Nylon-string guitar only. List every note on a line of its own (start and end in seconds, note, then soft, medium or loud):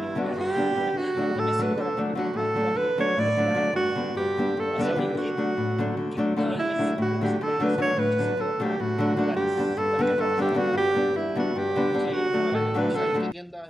0.00 0.27 G2 medium
0.15 0.31 D3 medium
0.15 0.31 G3 medium
0.15 0.32 B3 medium
0.15 0.32 D4 medium
0.36 0.65 G2 medium
0.56 0.71 D3 medium
0.56 0.71 G3 medium
0.56 0.71 B3 soft
0.56 0.72 D4 medium
0.75 0.89 D3 soft
0.75 0.90 G3 soft
0.75 0.90 B3 medium
0.75 0.90 D4 medium
0.93 1.16 D3 soft
1.17 1.31 D3 medium
1.17 1.31 F#3 soft
1.17 1.32 A3 medium
1.17 1.32 D4 medium
1.35 1.67 A2 soft
1.58 1.73 D3 medium
1.58 1.74 F#3 medium
1.58 1.73 A3 medium
1.58 1.74 D4 medium
1.78 1.96 D3 medium
1.97 2.11 D3 medium
1.97 2.12 F#3 medium
1.97 2.12 A3 medium
1.97 2.12 D4 medium
2.15 2.30 D3 medium
2.15 2.30 F#3 medium
2.15 2.30 A3 medium
2.15 2.31 D4 medium
2.33 2.65 A2 soft
2.55 2.70 D3 soft
2.55 2.71 F#3 soft
2.55 2.71 A3 soft
2.55 2.71 D4 medium
2.75 2.97 D3 medium
2.98 3.13 D3 medium
2.98 3.13 F#3 medium
2.98 3.13 A3 medium
2.98 3.14 D4 medium
3.17 3.47 A2 medium
3.37 3.52 D3 medium
3.37 3.52 F#3 medium
3.37 3.52 A3 medium
3.37 3.53 D4 medium
3.55 3.70 D3 medium
3.55 3.70 F#3 medium
3.55 3.70 A3 medium
3.55 3.71 D4 medium
3.73 4.05 G2 medium
3.95 4.11 D3 medium
3.95 4.11 G3 medium
3.95 4.12 B3 soft
3.95 4.12 D4 medium
4.15 4.47 G2 medium
4.37 4.53 D3 medium
4.37 4.53 G3 medium
4.37 4.54 B3 medium
4.37 4.54 D4 medium
4.57 4.87 G2 medium
4.78 4.92 D3 medium
4.78 4.93 G3 medium
4.78 4.93 B3 medium
4.78 4.93 D4 medium
4.96 5.10 D3 medium
4.96 5.11 G3 medium
4.96 5.11 B3 soft
4.96 5.11 D4 medium
5.15 5.36 D3 medium
5.37 5.52 D3 medium
5.37 5.53 F#3 soft
5.37 5.52 A3 medium
5.37 5.53 D4 medium
5.57 5.88 A2 medium
5.78 5.93 D3 medium
5.78 5.94 F#3 medium
5.78 5.94 A3 medium
5.78 5.94 D4 medium
5.97 6.16 D3 medium
6.17 6.32 D3 medium
6.17 6.33 F#3 medium
6.17 6.32 A3 medium
6.17 6.33 D4 medium
6.36 6.51 D3 medium
6.36 6.51 F#3 medium
6.36 6.51 A3 medium
6.36 6.52 D4 medium
6.55 6.77 D3 soft
6.78 6.93 D3 medium
6.78 6.93 F#3 medium
6.78 6.93 A3 medium
6.78 6.93 D4 medium
6.98 7.29 A2 medium
7.21 7.35 D3 medium
7.21 7.35 F#3 medium
7.21 7.35 A3 medium
7.21 7.36 D4 medium
7.41 7.59 D3 medium
7.60 7.73 D3 medium
7.60 7.73 F#3 medium
7.60 7.74 A3 medium
7.60 7.74 D4 medium
7.78 7.91 D3 medium
7.78 7.91 F#3 medium
7.78 7.92 A3 medium
7.78 7.92 D4 medium
7.96 8.27 A2 medium
8.19 8.33 D3 medium
8.19 8.33 F#3 soft
8.19 8.33 A3 medium
8.19 8.33 D4 medium
8.37 8.59 D3 medium
8.60 8.74 D3 medium
8.60 8.74 F#3 medium
8.60 8.74 A3 medium
8.60 8.75 D4 medium
8.80 9.08 A2 medium
8.98 9.12 D3 medium
8.98 9.13 F#3 medium
8.98 9.13 A3 medium
8.98 9.13 D4 medium
9.16 9.30 D3 medium
9.16 9.30 F#3 medium
9.16 9.31 A3 medium
9.16 9.31 D4 medium
9.34 9.66 G2 medium
9.57 9.71 D3 medium
9.57 9.72 G3 medium
9.57 9.72 B3 soft
9.57 9.73 D4 medium
9.77 10.08 G2 medium
9.99 10.13 D3 medium
9.99 10.13 G3 medium
9.99 10.14 B3 medium
9.99 10.14 D4 medium
10.18 10.47 G2 medium
10.38 10.52 D3 medium
10.38 10.52 G3 medium
10.38 10.52 B3 medium
10.38 10.52 D4 medium
10.54 10.69 D3 medium
10.54 10.69 G3 medium
10.54 10.69 B3 medium
10.54 10.70 D4 medium
10.73 11.04 G2 medium
10.95 11.10 D3 medium
10.95 11.10 G3 soft
10.95 11.10 B3 medium
10.95 11.11 D4 medium
11.14 11.46 G2 medium
11.35 11.51 D3 medium
11.35 11.51 G3 medium
11.35 11.51 B3 medium
11.35 11.52 D4 medium
11.56 11.85 G2 medium
11.76 11.90 D3 medium
11.76 11.90 G3 medium
11.76 11.91 B3 medium
11.76 11.91 D4 medium
11.93 12.07 D3 medium
11.93 12.08 G3 soft
11.93 12.08 B3 medium
11.93 12.08 D4 medium
12.09 12.31 D3 soft
12.33 12.48 D3 soft
12.33 12.48 F#3 medium
12.33 12.49 A3 medium
12.33 12.49 D4 medium
12.51 12.83 A2 soft
12.74 12.90 D3 medium
12.74 12.90 F#3 medium
12.74 12.90 A3 medium
12.74 12.90 D4 medium
12.94 13.13 D3 medium
13.14 13.29 D3 medium
13.14 13.29 F#3 medium
13.14 13.29 A3 medium
13.14 13.30 D4 medium